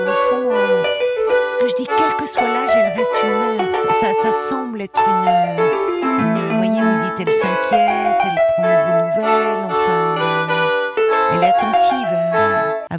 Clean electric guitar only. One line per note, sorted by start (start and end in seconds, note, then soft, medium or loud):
0.00 0.79 B4 medium
0.84 0.98 D5 medium
1.00 1.16 B4 medium
1.16 1.29 A4 medium
1.30 1.74 B4 medium
2.38 2.66 F#5 loud
2.69 2.84 E5 medium
2.84 2.97 D5 medium
2.98 3.14 B4 medium
3.14 3.28 D5 medium
3.28 3.44 B4 medium
3.44 3.58 A4 loud
3.59 3.74 F#4 medium
3.74 3.88 A4 medium
3.89 4.33 A4 loud
4.97 5.26 A5 loud
5.27 5.43 F5 medium
5.43 5.57 D5 medium
5.58 5.72 A4 loud
5.73 5.87 G4 medium
5.87 6.02 F4 medium
6.02 6.17 C4 medium
6.19 6.33 A3 medium
6.35 6.49 G3 medium
6.50 6.94 A3 loud
7.27 7.42 A4 loud
7.42 7.71 C5 medium
7.73 7.87 F5 medium
7.88 8.05 G5 medium
8.05 8.18 F5 medium
8.20 8.33 G5 medium
8.37 9.69 E5 loud
10.97 11.12 A4 medium
11.12 11.40 C5 medium
11.42 11.59 F5 medium
11.59 11.71 G5 medium
11.73 11.89 F5 loud
11.89 12.03 G5 loud
12.03 12.87 E5 loud